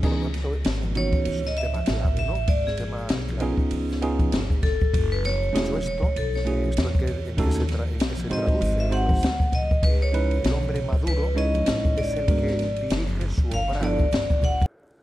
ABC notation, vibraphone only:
X:1
M:4/4
L:1/16
Q:"Swing 16ths" 1/4=98
K:C#m
V:1 name="Vibraphone"
z6 c3 d e4 e2 | =d G6 z6 z A2- | A B c4 c2 A c6 z | z6 d3 e f4 d2 |
B c6 z B2 d4 =d2- | =d4 z4 =f2 d4 ^f2 |]